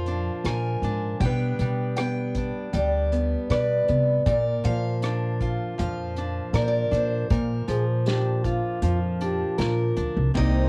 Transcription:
0.00 0.28 F2 medium
0.00 1.16 A#2 medium
0.00 1.21 F3 medium
0.00 1.21 F4 soft
0.00 0.44 A#4 soft
0.00 0.45 F5 medium
0.06 0.84 D4 soft
0.06 closed hi-hat soft
0.44 0.75 A#2 medium
0.44 1.17 A#4 medium
0.44 1.20 G#5 medium
0.44 cross-stick medium
0.44 closed hi-hat medium
0.82 1.13 G#2 medium
0.82 1.24 D4 medium
0.82 closed hi-hat soft
1.20 1.51 B2 medium
1.20 1.60 G3 soft
1.20 1.96 G5 medium
1.20 kick medium
1.20 closed hi-hat medium
1.25 1.98 B3 soft
1.25 2.37 D4 medium
1.25 3.49 B4 medium
1.59 2.49 B2 medium
1.59 2.72 G3 medium
1.59 closed hi-hat soft
1.96 3.11 B3 soft
1.96 2.74 G5 medium
1.96 cross-stick medium
1.96 closed hi-hat medium
2.35 5.03 D4 soft
2.35 kick medium
2.35 closed hi-hat soft
2.73 3.34 D2 medium
2.73 4.21 G3 medium
2.73 3.49 D5 medium
2.73 closed hi-hat medium
3.12 3.87 B3 soft
3.12 closed hi-hat soft
3.50 3.80 B2 medium
3.50 4.22 B4 medium
3.50 4.03 D5 medium
3.50 cross-stick medium
3.50 closed hi-hat medium
3.88 4.19 C3 medium
3.88 4.22 B3 soft
3.88 closed hi-hat soft
4.26 7.26 A#2 medium
4.26 4.56 A#2 medium
4.26 6.54 A#4 medium
4.26 4.64 D5 medium
4.26 kick medium
4.26 closed hi-hat medium
4.64 5.54 A#2 medium
4.64 5.78 F3 medium
4.64 5.78 F5 medium
4.64 closed hi-hat soft
5.02 6.17 D4 medium
5.02 cross-stick medium
5.02 closed hi-hat medium
5.41 7.27 F4 soft
5.41 kick medium
5.41 closed hi-hat soft
5.78 6.39 F2 medium
5.78 7.67 F3 medium
5.78 6.53 F5 medium
5.78 closed hi-hat medium
6.16 6.90 D4 soft
6.16 closed hi-hat soft
6.53 6.84 A#2 medium
6.53 7.30 A#4 medium
6.53 6.61 D5 medium
6.53 cross-stick medium
6.53 closed hi-hat medium
6.62 6.69 C5 medium
6.68 6.93 D5 medium
6.91 7.22 A#2 medium
6.91 7.26 D4 medium
6.91 9.56 C5 medium
6.91 closed hi-hat soft
7.30 7.61 A#2 medium
7.30 10.31 A#2 medium
7.30 9.57 A#4 medium
7.30 kick medium
7.30 closed hi-hat medium
7.68 8.58 A#2 medium
7.68 8.82 F3 medium
7.68 7.85 G#4 medium
7.68 closed hi-hat soft
8.06 9.20 D4 medium
8.06 8.45 G4 medium
8.06 snare medium
8.06 closed hi-hat medium
8.44 8.83 F4 medium
8.44 10.31 F4 medium
8.44 kick medium
8.44 closed hi-hat soft
8.82 9.43 F2 medium
8.82 10.35 F3 medium
8.82 8.99 F4 medium
8.82 closed hi-hat medium
9.21 9.95 D4 medium
9.21 9.61 G4 medium
9.21 closed hi-hat soft
9.58 9.89 A#2 medium
9.58 10.36 F4 medium
9.58 10.31 A#4 medium
9.58 snare medium
9.58 closed hi-hat medium
9.97 10.15 D2 medium
9.97 10.31 D4 medium
9.97 closed hi-hat soft
10.17 10.34 C2 medium
10.34 10.65 C2 medium
10.34 10.68 C3 medium
10.34 10.68 G3 medium
10.34 10.68 A#3 medium
10.34 10.68 D#4 medium
10.34 10.68 A#4 medium
10.34 10.68 C5 medium
10.34 10.68 D#5 loud
10.34 kick medium
10.34 ride medium

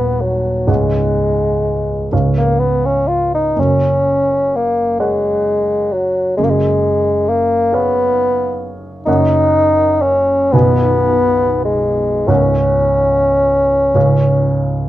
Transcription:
0.00 0.64 D#1 soft
0.00 0.64 D#2 soft
0.00 0.22 B3 medium
0.00 0.64 F#4 soft
0.00 0.65 B4 soft
0.00 0.65 F#5 soft
0.21 0.69 F#3 soft
0.67 2.08 C#1 soft
0.67 2.07 C#2 soft
0.67 2.12 G#3 medium
0.67 2.07 G#4 soft
0.67 2.08 C#5 soft
0.67 2.08 F#5 soft
2.12 3.54 C#1 soft
2.12 3.53 C#2 soft
2.12 3.53 G#4 soft
2.12 3.54 C#5 soft
2.12 3.54 F5 soft
2.38 2.61 A#3 soft
2.59 2.87 B3 medium
2.86 3.10 C#4 soft
3.08 3.33 F4 soft
3.35 3.61 D#4 medium
3.56 6.34 F#1 soft
3.56 6.34 F#2 soft
3.56 4.58 C#4 medium
4.56 5.00 A#3 medium
4.99 5.94 G#3 medium
4.99 6.34 A#4 soft
4.99 6.34 C#5 soft
4.99 6.35 F#5 soft
5.92 6.36 F#3 medium
6.37 9.03 F#1 soft
6.37 9.03 F#2 soft
6.37 6.46 G#3 medium
6.45 6.52 A#3 medium
6.51 7.31 G#3 medium
7.29 7.76 A#3 medium
7.72 8.80 B3 medium
7.72 9.03 G#4 soft
7.72 9.03 C#5 soft
7.72 9.03 F5 soft
9.06 10.49 F#1 soft
9.06 10.49 F#2 medium
9.06 10.04 D#4 medium
9.06 10.49 A#4 soft
9.06 10.49 C#5 soft
9.06 10.49 F#5 soft
10.02 10.53 C#4 medium
10.52 12.24 B0 soft
10.52 12.24 B1 medium
10.52 11.64 B3 medium
10.52 12.25 B4 soft
10.52 12.25 D#5 soft
10.52 12.25 G#5 soft
11.65 12.29 G#3 medium
12.28 13.91 C#1 soft
12.28 13.91 C#2 soft
12.28 14.89 C#4 medium
12.28 13.91 A#4 soft
12.28 13.91 C#5 soft
12.28 13.91 F#5 soft
13.95 14.89 C#1 soft
13.95 14.89 C#2 soft
13.95 14.89 G#4 soft
13.95 14.89 C#5 soft
13.95 14.89 F5 soft

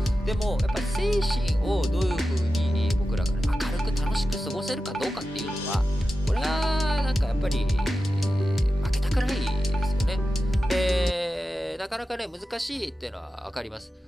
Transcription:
0.06 0.40 D#1 loud
0.06 0.23 G3 medium
0.06 kick loud
0.06 closed hi-hat medium
0.33 kick medium
0.41 1.47 D#1 medium
0.41 closed hi-hat medium
0.59 kick loud
0.59 closed hi-hat soft
0.69 low woodblock soft
0.77 0.93 G3 medium
0.77 snare loud
0.77 closed hi-hat medium
0.95 1.12 G3 medium
0.95 closed hi-hat soft
0.95 low woodblock medium
1.13 closed hi-hat medium
1.22 low woodblock soft
1.30 low woodblock soft
1.48 1.97 A#1 medium
1.48 kick loud
1.48 closed hi-hat medium
1.66 1.82 D3 medium
1.84 2.01 G3 medium
1.84 closed hi-hat medium
1.97 2.18 A1 medium
2.01 kick loud
2.01 closed hi-hat soft
2.11 low woodblock soft
2.19 2.89 D#2 loud
2.19 snare loud
2.19 closed hi-hat medium
2.37 closed hi-hat soft
2.55 2.71 G3 medium
2.55 closed hi-hat medium
2.72 2.89 G3 medium
2.90 3.24 D#1 loud
2.90 kick loud
2.90 closed hi-hat medium
3.17 kick medium
3.26 4.31 D#1 loud
3.26 closed hi-hat medium
3.43 3.60 D3 medium
3.43 kick medium
3.43 closed hi-hat soft
3.53 low woodblock medium
3.61 3.78 G3 medium
3.61 snare loud
3.61 closed hi-hat medium
3.79 closed hi-hat soft
3.79 low woodblock medium
3.97 closed hi-hat medium
4.06 low woodblock soft
4.15 low woodblock medium
4.32 4.48 G3 medium
4.32 closed hi-hat medium
4.50 4.67 G3 medium
4.50 closed hi-hat soft
4.68 closed hi-hat medium
4.86 closed hi-hat soft
4.95 low woodblock medium
5.03 snare loud
5.03 closed hi-hat medium
5.03 reverse cymbal medium
5.21 5.37 D3 medium
5.21 closed hi-hat soft
5.39 5.56 G3 medium
5.39 closed hi-hat medium
5.48 low woodblock soft
5.56 closed hi-hat soft
5.74 6.08 G1 medium
5.74 5.91 G3 medium
5.74 kick loud
5.74 closed hi-hat medium
6.01 kick medium
6.09 7.15 G1 medium
6.09 closed hi-hat medium
6.27 kick loud
6.27 closed hi-hat soft
6.36 low woodblock medium
6.45 6.62 G3 medium
6.45 snare loud
6.45 closed hi-hat medium
6.62 6.80 G4 medium
6.62 closed hi-hat soft
6.62 low woodblock medium
6.80 closed hi-hat medium
6.90 low woodblock soft
6.98 low woodblock medium
7.16 7.65 F1 medium
7.16 kick loud
7.16 closed hi-hat medium
7.34 7.50 D3 medium
7.51 7.69 G3 medium
7.51 closed hi-hat medium
7.65 7.86 E1 medium
7.69 kick loud
7.69 closed hi-hat soft
7.79 low woodblock medium
7.87 8.57 G2 medium
7.87 snare loud
7.87 closed hi-hat medium
8.05 closed hi-hat soft
8.22 8.40 G3 medium
8.22 closed hi-hat medium
8.40 8.57 G4 medium
8.58 8.92 G1 medium
8.58 kick loud
8.58 closed hi-hat medium
8.85 kick medium
8.93 9.99 G1 medium
8.93 closed hi-hat medium
9.11 9.27 D3 medium
9.11 kick loud
9.11 closed hi-hat soft
9.20 low woodblock medium
9.29 9.46 G3 medium
9.29 snare loud
9.29 closed hi-hat medium
9.47 closed hi-hat soft
9.47 low woodblock medium
9.65 closed hi-hat medium
9.74 low woodblock soft
9.82 low woodblock soft
10.00 10.49 F1 loud
10.00 10.17 G3 medium
10.00 kick loud
10.00 closed hi-hat medium
10.18 10.35 G4 medium
10.36 closed hi-hat medium
10.49 10.70 E1 loud
10.54 kick loud
10.63 low woodblock soft
10.71 11.12 A#1 medium
10.71 snare loud
10.71 closed hi-hat medium
10.89 11.06 G4 medium
10.89 closed hi-hat soft
11.07 11.12 G3 medium
11.07 closed hi-hat medium

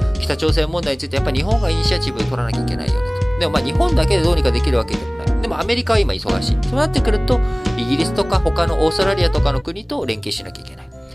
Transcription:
0.00 0.12 F2 medium
0.00 0.31 G#3 medium
0.00 0.32 C#4 medium
0.00 0.32 F4 medium
0.00 0.34 F#4 medium
0.00 0.84 D#5 loud
0.00 kick medium
0.15 0.48 D#2 medium
0.15 closed hi-hat medium
0.48 0.81 C#2 medium
0.48 kick medium
0.48 closed hi-hat medium
0.83 1.16 F2 medium
0.83 snare medium
0.83 closed hi-hat medium
1.16 1.50 G1 medium
1.16 1.34 F#4 medium
1.16 closed hi-hat medium
1.16 mid tom medium
1.37 floor tom medium
1.51 2.03 G#1 medium
1.51 2.51 G#4 loud
1.51 kick loud
1.51 closed hi-hat medium
1.51 crash medium
1.86 kick medium
1.86 closed hi-hat medium
2.06 muted upright bass stroke soft
2.19 2.71 B1 medium
2.19 snare loud
2.19 closed hi-hat medium
2.53 2.79 A#3 medium
2.53 2.80 B3 medium
2.53 2.80 D#4 medium
2.53 2.81 F#4 medium
2.53 closed hi-hat medium
2.73 muted upright bass stroke soft
2.88 3.53 F#2 medium
2.88 3.60 B4 loud
2.88 kick medium
2.88 closed hi-hat medium
3.21 kick medium
3.21 closed hi-hat medium
3.56 3.89 F2 medium
3.56 3.82 A#3 medium
3.56 3.82 B3 medium
3.56 3.83 D#4 medium
3.56 3.83 F4 medium
3.56 4.29 A#4 loud
3.56 snare loud
3.56 closed hi-hat medium
3.75 kick medium
3.89 4.24 C2 medium
3.89 kick medium
3.89 snare soft
3.89 closed hi-hat medium
4.24 4.76 C#2 loud
4.24 4.80 G#4 loud
4.24 kick loud
4.24 closed hi-hat loud
4.59 closed hi-hat medium
4.78 5.78 A#4 medium
4.78 muted upright bass stroke soft
4.93 5.44 D#2 medium
4.93 snare loud
4.93 closed hi-hat medium
5.26 5.52 A#3 medium
5.26 5.52 B3 medium
5.26 5.53 D#4 medium
5.26 5.54 F4 medium
5.26 kick medium
5.26 closed hi-hat medium
5.47 muted upright bass stroke soft
5.62 6.12 F2 medium
5.62 closed hi-hat medium
5.95 kick medium
5.95 closed hi-hat medium
6.15 muted upright bass stroke medium
6.28 6.62 C#2 medium
6.28 6.54 A#3 medium
6.28 6.55 B3 medium
6.28 6.55 D#4 medium
6.28 6.56 F4 loud
6.28 snare loud
6.28 closed hi-hat medium
6.49 kick medium
6.58 6.65 F4 medium
6.63 6.96 F1 medium
6.63 8.35 F#4 medium
6.63 snare soft
6.63 closed hi-hat medium
6.96 7.49 F#1 medium
6.96 7.46 G#3 medium
6.96 7.47 A#3 medium
6.96 7.48 C#4 medium
6.96 7.06 E4 medium
6.96 kick loud
6.96 closed hi-hat medium
7.06 7.51 F5 medium
7.32 kick medium
7.32 closed hi-hat medium
7.51 muted upright bass stroke soft
7.65 8.17 A#1 medium
7.65 snare loud
7.65 closed hi-hat medium
7.98 8.24 G#3 medium
7.98 8.25 A#3 medium
7.98 8.26 C#4 medium
7.98 8.26 F#4 medium
7.98 closed hi-hat medium
8.20 muted upright bass stroke soft
8.33 8.66 C#2 medium
8.33 9.37 G#4 loud
8.33 kick medium
8.33 closed hi-hat medium
8.67 9.00 G#1 medium
8.67 kick medium
8.67 closed hi-hat medium
9.02 9.35 A#1 medium
9.02 snare loud
9.02 closed hi-hat medium
9.21 kick medium
9.35 9.62 E1 medium
9.35 9.62 B4 loud
9.35 kick medium
9.35 snare soft
9.35 closed hi-hat medium

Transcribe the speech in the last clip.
北朝鮮問題についてやっぱ日本がイニシアチブ取らなきゃいけないよねと。でもまあ日本だけでどうにかできるわけでもない。でもアメリカは今忙しい。そうなってくると、イギリスとか他のオーストラリアとかの国と連携しなきゃいけない。